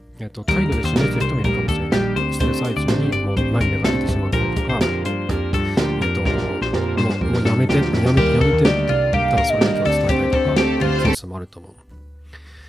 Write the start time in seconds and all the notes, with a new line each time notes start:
0.48 D#2 D#3 G3 A#3 D4 G4 A#4, kick, closed hi-hat
0.72 A#3 D4 G4, kick, closed hi-hat
0.84 D#2 C5
0.96 A#1 D#3 G3 A#3 D4 G4 A#4, snare, closed hi-hat
1.20 C2 A#3 D4 G4 C5, closed hi-hat
1.44 A#1 G3 A#3 D4 G4 A#4, kick, closed hi-hat
1.68 D#2 A#3 D4 G4 A4, kick, closed hi-hat
1.92 A#1 D#3 G3 A#3 D4 G4, snare, closed hi-hat
2.16 D2 C4 D4 G4 C5, closed hi-hat
2.40 D3 A3 C4 D4 G4 C5, kick, closed hi-hat
2.64 C4 D4 G4, closed hi-hat
2.76 D2 D5
2.88 A1 D3 A3 C4 D4 G4 C5, snare, closed hi-hat
3.12 G1 C4 D4 G4 D5, closed hi-hat
3.36 A1 A3 C4 D4 G4 C5, kick, closed hi-hat
3.60 G1 C4 D4 G4 A#4, kick, closed hi-hat
3.84 C2 D3 A3 C4 D4 G4 A4, snare, closed hi-hat
4.08 G1 C4 D4 G4, kick, closed hi-hat
4.32 A#1 A#2 D3 F3 A#3 D4 G4 A#4, kick, closed hi-hat
4.56 F3 A#3 D4 G4, kick, closed hi-hat
4.69 A#1 C5
4.81 F2 A#2 D3 F3 A#3 D4 G4 A#4, snare, closed hi-hat
5.05 G2 F3 A#3 D4 G4 C5, closed hi-hat
5.29 F2 F3 A#3 D4 G4 A#4, kick, closed hi-hat
5.53 G2 F3 A#3 D4 G4 A4, kick, closed hi-hat
5.77 D2 A#2 D3 F3 A#3 D4 G4, snare, closed hi-hat
6.01 F2 F3 A#3 D4 G4 A#4, closed hi-hat
6.25 A#1 A#2 D3 F3 A#3 D4 G4 A#4, kick, snare
6.38 snare
6.49 F3 A#3 D4 G4
6.61 A#1 C5, snare
6.73 F2 A#2 D3 F3 A#3 D4 G4 A#4, snare
6.97 G2 F3 A#3 D4 G4 C5, snare
7.09 snare
7.21 F2 F3 A#3 D4 G4 A#4, kick
7.34 snare
7.44 G2 F3 A#3 D4 G4 A4, snare
7.69 D2 A#2 D3 F3 A#3 D4 G4, snare
7.81 snare
7.92 F2 F3 A#3 D4 G4, snare
8.05 snare
8.17 D#2 D3 D#3 G3 A#3 D4 G4 A#4, kick, crash
8.40 A#3 D4 G4 A4, kick, ride
8.53 D#2
8.65 D2 D#3 G3 A#3 D4 G4 D5, snare, ride
8.89 C2 A#3 D4 F4 G4, ride
9.12 G3 A#3 D4 G4 F5, kick, ride
9.36 A#1 A#3 D4 G4 A#4, kick, ride
9.49 D#5
9.60 C2 D#3 G3 A#3 D4 G4, snare, ride
9.84 D2 D3 A3 C4 D4 G4 A4 D5, open hi-hat, ride
10.09 D3 A3 C4 D4 G4 C5, kick, hi-hat pedal, ride
10.32 C4 D4 G4 A4, kick, ride
10.45 D2
10.56 D3 A3 C4 D4 G4 A4, snare, ride
10.80 D2 C4 D4 F4 G4 C5, ride
11.04 A3 C4 D4 G4 A4, kick, ride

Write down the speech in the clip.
えっと、態度で示してる人もいるかもしれないしてる最中にもう涙が出てしまったりとかえっともうもうやめてもうやめてやめてってただそれだけを伝えたいとかっていうケースもあると思う